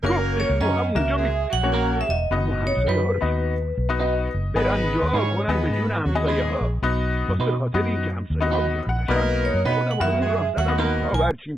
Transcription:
0.03 0.43 F#1 medium
0.03 0.56 A#3 loud
0.03 0.50 A#3 medium
0.03 0.50 C#4 medium
0.03 0.50 F#4 medium
0.03 0.57 A#4 loud
0.03 0.41 A#4 medium
0.03 0.50 C#5 medium
0.40 0.59 C#5 medium
0.49 0.59 C#2 medium
0.60 0.91 F#2 loud
0.60 0.74 C#4 medium
0.60 0.89 C#4 medium
0.60 0.74 F#4 medium
0.60 0.74 A#4 medium
0.60 0.89 C#5 loud
0.60 0.93 D#5 medium
0.95 1.44 C#2 medium
0.95 1.12 A#3 medium
0.95 1.26 A#3 medium
0.95 1.26 C#4 medium
0.95 1.26 F#4 medium
0.95 1.13 A#4 medium
0.95 1.26 A#4 medium
0.95 1.48 E5 medium
1.17 1.45 G#3 medium
1.17 1.45 G#4 medium
1.51 2.02 A#1 medium
1.51 1.68 F#3 medium
1.51 1.68 F#4 medium
1.51 2.02 F#5 loud
1.63 2.01 A#3 medium
1.63 2.01 C#4 medium
1.63 2.01 F#4 medium
1.63 2.01 C#5 medium
1.72 2.16 A#3 medium
1.72 1.87 C#4 medium
1.72 1.87 F#4 medium
1.72 2.16 A#4 loud
1.72 1.87 A#4 medium
2.01 2.09 E5 medium
2.09 2.27 E1 medium
2.09 2.68 D#5 medium
2.31 2.70 F#1 medium
2.31 2.77 B3 medium
2.31 2.77 D#4 medium
2.31 2.77 F#4 medium
2.31 2.78 D#5 medium
2.67 2.88 C#5 medium
2.77 2.86 B1 medium
2.87 3.18 F#2 medium
2.87 3.00 D#4 medium
2.87 3.00 F#4 medium
2.87 3.01 B4 medium
2.87 4.32 B4 medium
3.21 3.71 D#2 medium
3.21 3.52 B3 medium
3.21 3.52 D#4 medium
3.21 3.53 F#4 medium
3.21 3.53 D#5 medium
3.77 4.27 B1 medium
3.89 4.27 B3 medium
3.89 4.27 D#4 medium
3.89 4.27 F#4 medium
3.89 3.99 D#5 medium
4.00 4.13 D#4 medium
4.00 4.13 F#4 medium
4.00 4.14 B4 medium
4.00 4.53 D#5 medium
4.34 4.53 F#1 medium
4.55 4.96 G#1 medium
4.55 5.02 B3 medium
4.55 5.11 B3 loud
4.55 5.02 D#4 medium
4.55 5.03 G#4 medium
4.55 5.11 B4 loud
4.55 5.03 D#5 medium
5.02 5.12 D#2 medium
5.13 5.44 G#2 medium
5.13 5.42 C#4 medium
5.13 5.27 D#4 medium
5.13 5.27 G#4 medium
5.13 5.27 B4 medium
5.13 5.42 C#5 loud
5.48 5.67 D#2 medium
5.48 5.79 B3 medium
5.48 5.66 B3 medium
5.48 5.79 D#4 medium
5.48 5.79 G#4 medium
5.48 5.66 B4 medium
5.48 5.80 D#5 medium
5.69 6.00 G#2 medium
5.69 5.99 B3 medium
5.69 6.00 B4 medium
6.06 6.54 D#2 medium
6.06 6.23 F#3 medium
6.06 6.23 F#4 medium
6.15 6.53 B3 medium
6.15 6.53 D#4 medium
6.15 6.53 G#4 medium
6.15 6.53 D#5 medium
6.27 6.70 G#3 medium
6.27 6.40 D#4 medium
6.27 6.70 G#4 loud
6.27 6.40 G#4 medium
6.27 6.41 B4 medium
6.61 6.80 A#1 medium
6.82 7.22 B1 medium
6.82 7.29 B3 medium
6.82 7.29 D#4 medium
6.82 7.29 F#4 medium
6.82 7.29 D#5 medium
7.28 7.38 F#2 medium
7.39 7.69 B2 medium
7.39 7.53 D#4 medium
7.39 7.53 F#4 medium
7.39 7.53 B4 medium
7.74 8.23 F#2 medium
7.74 8.05 B3 medium
7.74 8.05 D#4 medium
7.74 8.05 F#4 medium
7.74 8.05 D#5 medium
8.30 8.80 D#2 medium
8.40 8.79 B3 medium
8.40 8.79 D#4 medium
8.40 8.79 F#4 medium
8.40 8.79 D#5 medium
8.51 8.65 D#4 medium
8.51 8.66 F#4 medium
8.51 8.66 B4 medium
8.51 8.85 B5 medium
8.87 9.06 A#1 medium
8.87 9.08 F#5 medium
9.08 9.49 B1 medium
9.08 9.63 A#3 loud
9.08 9.55 B3 medium
9.08 9.55 D#4 medium
9.08 9.55 F#4 medium
9.08 9.62 A#4 loud
9.08 9.45 B4 medium
9.08 9.17 D5 medium
9.16 9.59 D#5 medium
9.45 9.65 C#5 medium
9.54 9.64 F#2 medium
9.65 9.96 B2 medium
9.65 9.94 B3 medium
9.65 9.79 D#4 medium
9.65 9.79 F#4 medium
9.65 9.93 B4 loud
9.65 9.79 B4 medium
9.65 9.90 D#5 medium
9.91 10.00 F#5 medium
10.00 10.49 F#2 medium
10.00 10.31 D#3 medium
10.00 10.17 A#3 medium
10.00 10.31 B3 medium
10.00 10.31 F#4 medium
10.00 10.17 A#4 medium
10.00 10.59 E5 medium
10.00 10.31 F#5 medium
10.21 10.49 G#3 medium
10.21 10.49 G#4 medium
10.56 11.06 D#2 medium
10.56 10.74 F#3 medium
10.56 10.74 F#4 medium
10.56 11.10 F#5 medium
10.68 11.05 B3 medium
10.68 11.05 D#4 medium
10.68 11.05 F#4 medium
10.68 11.06 D#5 medium
10.77 11.21 A#3 medium
10.77 10.92 D#4 medium
10.77 10.92 F#4 medium
10.77 11.21 A#4 loud
10.77 10.92 B4 medium
11.13 11.31 B1 medium
11.13 11.31 G#5 medium

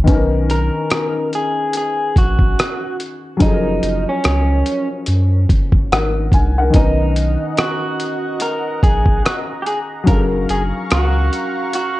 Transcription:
0.04 3.35 D#3 medium
0.04 3.36 B3 medium
0.04 kick loud
0.04 closed hi-hat medium
0.08 0.70 B1 medium
0.08 3.37 C#4 medium
0.08 3.39 D#4 medium
0.13 3.40 A#4 medium
0.50 1.29 A#4 loud
0.50 closed hi-hat medium
0.90 cross-stick loud
0.90 closed hi-hat medium
1.33 1.76 G#4 medium
1.33 closed hi-hat medium
1.73 2.18 G#4 medium
1.73 closed hi-hat loud
2.16 2.55 A#1 medium
2.16 2.96 F#4 medium
2.16 kick medium
2.16 closed hi-hat medium
2.39 kick loud
2.59 cross-stick loud
2.59 closed hi-hat medium
3.00 closed hi-hat medium
3.37 6.68 F#3 medium
3.37 6.70 C#4 soft
3.37 kick loud
3.37 closed hi-hat medium
3.41 3.79 F#1 medium
3.41 6.71 F3 medium
3.41 4.04 D#4 loud
3.41 6.72 G#4 medium
3.47 3.52 A4 medium
3.53 5.91 A#4 medium
3.83 4.05 F#1 loud
3.83 closed hi-hat medium
4.09 4.87 C#4 loud
4.24 4.63 C#2 loud
4.24 cross-stick loud
4.24 closed hi-hat medium
4.66 closed hi-hat medium
5.06 5.46 F#2 loud
5.06 closed hi-hat medium
5.49 5.88 F#1 medium
5.49 kick medium
5.49 closed hi-hat medium
5.72 kick loud
5.92 6.30 G#1 loud
5.92 6.32 A#4 medium
5.92 6.31 F#5 medium
5.92 cross-stick loud
5.92 closed hi-hat medium
6.32 6.71 C2 medium
6.32 6.57 G#5 medium
6.32 kick loud
6.32 closed hi-hat medium
6.58 6.78 A#4 medium
6.58 6.97 F#5 medium
6.70 10.02 D#3 medium
6.70 10.03 B3 medium
6.70 closed hi-hat medium
6.74 7.37 B1 medium
6.74 10.04 C#4 medium
6.74 7.61 D#4 medium
6.74 10.05 D#4 medium
6.74 10.04 D#5 medium
6.74 10.04 F#5 medium
6.74 11.99 A#5 medium
6.74 kick loud
6.80 10.06 A#4 medium
7.16 closed hi-hat medium
7.57 8.42 F#4 medium
7.57 cross-stick loud
7.57 closed hi-hat medium
8.00 closed hi-hat medium
8.40 8.83 A#4 medium
8.40 closed hi-hat loud
8.83 9.21 A#1 medium
8.83 9.25 G#4 medium
8.83 kick medium
8.83 closed hi-hat medium
9.06 kick loud
9.25 9.35 F#4 medium
9.25 cross-stick loud
9.25 closed hi-hat medium
9.62 9.66 G4 medium
9.66 9.78 G#4 medium
9.66 closed hi-hat medium
10.04 11.99 F#3 medium
10.04 11.99 C#4 medium
10.04 kick loud
10.04 closed hi-hat medium
10.08 10.46 F#1 medium
10.08 11.99 G#4 soft
10.08 10.19 A#4 loud
10.08 11.99 F5 medium
10.08 11.99 C#6 medium
10.13 10.18 A4 soft
10.20 11.99 A#4 medium
10.49 10.72 F#1 loud
10.49 10.62 G#4 medium
10.49 closed hi-hat medium
10.90 11.30 C#2 loud
10.90 11.74 F#4 medium
10.90 cross-stick loud
10.90 closed hi-hat medium
11.33 closed hi-hat medium
11.73 11.99 F#4 medium
11.73 closed hi-hat loud

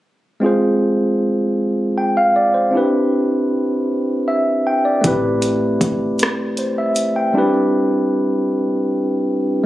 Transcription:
0.40 2.68 G#3 medium
0.40 2.69 C4 medium
0.40 2.70 F4 soft
0.44 2.70 G#4 soft
0.44 1.95 C5 medium
1.98 2.16 G5 soft
2.17 2.35 F5 medium
2.36 2.54 D5 medium
2.54 2.91 C5 soft
2.71 4.99 C4 medium
2.71 5.00 D4 soft
2.71 5.01 E4 soft
2.75 5.01 G4 soft
2.75 5.02 B4 medium
4.28 4.64 E5 medium
4.67 4.85 G5 soft
4.85 5.22 D5 soft
5.01 7.32 A1 medium
5.01 7.30 A3 medium
5.01 7.31 C4 medium
5.01 7.31 E4 medium
5.01 kick medium
5.01 closed hi-hat medium
5.06 7.32 G4 medium
5.06 6.57 B4 medium
5.42 closed hi-hat soft
5.81 kick medium
5.81 closed hi-hat medium
6.19 cross-stick medium
6.19 closed hi-hat soft
6.57 6.77 C5 soft
6.57 closed hi-hat soft
6.78 7.14 E5 medium
6.96 closed hi-hat medium
7.16 7.53 G5 soft
7.33 9.61 G3 medium
7.33 9.61 C4 medium
7.33 9.62 D4 medium
7.33 9.63 E4 medium
7.37 9.63 G4 medium
7.37 9.64 B4 medium

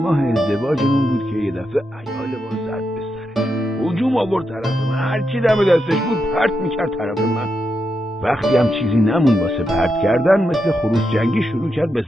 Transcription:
0.00 0.78 E3 medium
0.00 0.74 B3 soft
0.00 2.07 E4 soft
0.00 0.74 G#4 soft
0.00 0.35 E5 medium
0.36 0.77 D5 medium
0.78 3.35 A2 medium
0.78 2.06 C5 medium
2.06 3.36 C4 soft
2.06 3.36 A4 medium
2.51 3.32 A3 medium
3.36 4.63 A2 medium
3.36 4.59 A3 soft
3.36 5.90 C4 soft
3.36 5.91 E4 soft
3.36 4.64 D5 medium
4.63 5.85 C3 medium
4.63 5.48 C5 medium
5.49 5.90 B4 medium
5.91 7.17 D3 medium
5.91 7.12 A3 soft
5.91 7.12 D4 soft
5.91 7.13 F4 medium
5.91 7.15 A4 medium
7.17 8.42 A2 medium
7.17 8.42 A4 medium
8.42 9.67 D3 medium
8.42 9.62 A3 medium
8.42 9.63 D4 medium
8.42 9.63 F#4 medium
8.42 9.25 D5 loud
9.27 9.68 D5 loud
9.66 10.93 E3 medium
9.66 10.52 E5 loud
10.54 10.95 D5 loud
10.94 11.94 A2 medium
10.94 11.94 C5 medium

